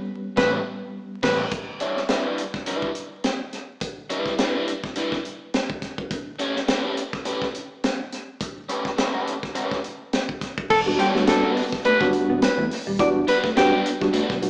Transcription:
Already playing: tine electric piano G3 B3 C#4
0.37 fingered electric bass A1, overdriven electric guitar A3 C#4 G4 B4, tenor saxophone B4, kick, snare
1.23 fingered electric bass A1, overdriven electric guitar A3 C#4 G4 B4, tenor saxophone B4, kick, snare, crash
1.51 kick, closed hi-hat
1.80 overdriven electric guitar G3 D4 E4 C#5, closed hi-hat
1.97 snare
2.08 overdriven electric guitar G3 D4 E4 B4, snare, closed hi-hat
2.26 overdriven electric guitar G3 D4 E4 B4
2.38 closed hi-hat
2.54 kick, snare
2.66 overdriven electric guitar G3 D4 E4 B4, closed hi-hat
2.82 kick
2.95 closed hi-hat
3.24 snare, closed hi-hat
3.53 snare, closed hi-hat
3.81 kick, closed hi-hat
4.10 overdriven electric guitar G3 D4 E4 B4, closed hi-hat
4.26 kick, snare
4.38 overdriven electric guitar G3 D4 E4 B4, snare, closed hi-hat
4.55 overdriven electric guitar G3 D4 E4 B4
4.68 closed hi-hat
4.84 kick, snare
4.95 overdriven electric guitar G3 D4 E4 B4, closed hi-hat
5.12 kick, snare
5.25 closed hi-hat
5.54 snare, closed hi-hat
5.70 kick
5.82 kick, snare, closed hi-hat
5.98 kick
6.11 kick, closed hi-hat
6.39 overdriven electric guitar A3 C#4 G4 C#5, closed hi-hat
6.56 snare
6.68 overdriven electric guitar A3 C#4 G4 B4, snare, closed hi-hat
6.84 overdriven electric guitar A3 C#4 G4 B4
6.97 closed hi-hat
7.13 kick, snare
7.25 overdriven electric guitar A3 C#4 G4 B4, closed hi-hat
7.42 kick, snare
7.54 closed hi-hat
7.84 snare, closed hi-hat
8.12 snare, closed hi-hat
8.41 kick, closed hi-hat
8.69 overdriven electric guitar A3 C#4 G4 B4, closed hi-hat
8.85 kick, snare
8.97 overdriven electric guitar A3 C#4 G4 B4, snare, closed hi-hat
9.14 overdriven electric guitar A3 C#4 G4 B4
9.27 closed hi-hat
9.43 kick, snare
9.55 overdriven electric guitar A3 C#4 G4 B4, closed hi-hat
9.71 kick, snare
9.84 closed hi-hat
10.13 snare, closed hi-hat
10.29 kick
10.41 kick, snare, closed hi-hat
10.58 kick
10.70 fingered electric bass E1, tenor saxophone A4, kick, crash
10.86 tine electric piano G3 B3 D4 F#4, muted clean electric guitar stroke
10.98 clean electric guitar G3, overdriven electric guitar B3 D4 G4 C#5, tenor saxophone G4, closed hi-hat
11.14 tine electric piano G3 B3 D4 F#4, clean electric guitar A3, muted fingered electric bass stroke, snare
11.27 overdriven electric guitar B3 D4 G4 B4, tenor saxophone A4, snare, closed hi-hat
11.44 overdriven electric guitar B3 D4 G4 B4
11.57 clean electric guitar B3, open hi-hat
11.72 kick, snare
11.85 clean electric guitar A3, overdriven electric guitar B3 D4 G4 B4, tenor saxophone B4, closed hi-hat
12.00 fingered electric bass G1, tine electric piano F#3 B3 D4 F#4, muted clean electric guitar stroke, kick, snare
12.07 tine electric piano G3
12.13 closed hi-hat
12.29 fingered electric bass E1, clean electric guitar B3
12.42 tenor saxophone B4, snare, closed hi-hat
12.58 fingered electric bass E2, clean electric guitar A3
12.71 muted clean electric guitar stroke, snare, open hi-hat
12.87 fingered electric bass D#1, clean electric guitar G3
12.99 fingered electric bass E1, clean electric guitar E3, tine electric piano G3 B3 D4 F#4, tenor saxophone D5, kick, closed hi-hat
13.28 overdriven electric guitar B3 D4 G4 B4, tenor saxophone B4, muted clean electric guitar stroke, closed hi-hat
13.44 clean electric guitar A3, muted fingered electric bass stroke, kick, snare
13.56 tine electric piano G3 B3 D4 F#4, overdriven electric guitar B3 D4 G4 B4, tenor saxophone G4, snare, closed hi-hat
13.72 clean electric guitar G3, overdriven electric guitar B3 D4 G4 B4
13.86 muted clean electric guitar stroke, closed hi-hat
14.01 tine electric piano G3 B3 D4 F#4, clean electric guitar G3, kick, snare
14.13 clean electric guitar A3, overdriven electric guitar B3 D4 G4 B4, muted fingered electric bass stroke, closed hi-hat
14.30 fingered electric bass B1, kick, snare
14.42 tine electric piano G3 B3 D4 F#4, muted clean electric guitar stroke, closed hi-hat

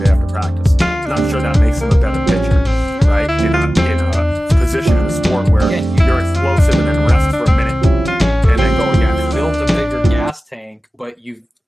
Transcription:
Already playing: upright bass F2, upright piano G3 A3 C4 D4
0.05 kick, closed hi-hat, maracas
0.29 maracas
0.42 closed hi-hat, high conga, maracas
0.65 kick, maracas
0.79 upright bass D2, tenor saxophone F4, snare, closed hi-hat, maracas
1.02 tenor saxophone D4, maracas
1.15 upright piano G3 A3 C4 D4, closed hi-hat, low conga, maracas
1.32 tenor saxophone C4
1.40 maracas
1.54 upright bass C2, tenor saxophone D4, kick, closed hi-hat, low conga, maracas
1.77 tenor saxophone A#3, high conga, maracas
1.91 kick, closed hi-hat, maracas
2.04 tenor saxophone C4
2.14 high conga, maracas
2.26 upright bass A1, upright piano F3 G3 C4 C#4, tenor saxophone C#4, snare, closed hi-hat, maracas
2.51 kick, snare, maracas
2.65 tenor saxophone C4, open hi-hat, low conga, maracas
2.88 maracas
2.99 upright bass D2, tenor saxophone C#4, kick, closed hi-hat, maracas
3.04 tenor saxophone D4
3.24 maracas
3.29 tenor saxophone E4
3.37 upright piano E3 A3 C4 E4, closed hi-hat, high conga, maracas
3.44 upright piano F3
3.54 tenor saxophone F4
3.61 maracas
3.75 upright bass E2, tenor saxophone C4, snare, closed hi-hat, maracas
3.98 maracas
4.13 tenor saxophone D4, closed hi-hat, low conga, maracas
4.35 muted upright bass stroke, maracas
4.50 upright bass D2, tenor saxophone E4, kick, closed hi-hat, low conga, maracas
4.73 high conga, maracas
4.85 upright piano F3 A3 C4 D4, tenor saxophone D4, kick, closed hi-hat, maracas
5.09 high conga, maracas
5.23 upright bass F#2, snare, closed hi-hat, maracas
5.45 kick, maracas
5.59 upright bass F2, upright piano G3 A3 C4 D4, open hi-hat, low conga, maracas
5.83 maracas
5.97 tenor saxophone E4, kick, closed hi-hat, maracas
6.20 maracas
6.35 tenor saxophone F4, closed hi-hat, high conga, maracas
6.57 tenor saxophone D4, kick, maracas
6.71 upright bass D2, upright piano G3 A3 C4 D4, snare, closed hi-hat, maracas
6.94 high conga, maracas
7.08 tenor saxophone C4, kick, closed hi-hat, low conga, maracas
7.31 tenor saxophone D4, muted upright bass stroke, maracas
7.46 upright bass C2, tenor saxophone C4, kick, closed hi-hat, high conga, low conga, maracas
7.69 high conga, maracas
7.81 upright piano F3 G3 C4 C#4, tenor saxophone E4, kick, closed hi-hat, maracas
8.05 tenor saxophone F4, muted upright bass stroke, closed hi-hat, high conga, maracas
8.20 upright bass A1, tenor saxophone C#4, snare, closed hi-hat, maracas
8.42 tenor saxophone A3, kick, snare, maracas
8.56 upright piano C#3 F3 G3 C4, tenor saxophone C4, open hi-hat, low conga, maracas
8.80 maracas
8.93 upright bass D2, upright piano F3 A3 C4 E4, kick, closed hi-hat, maracas
9.17 maracas
9.31 tenor saxophone D4, closed hi-hat, high conga, maracas
9.53 closed hi-hat, maracas
9.67 upright bass A1, snare, closed hi-hat, maracas
9.91 maracas
10.04 upright piano F3 A3 C4 E4, tenor saxophone D4, kick, closed hi-hat, low conga, maracas

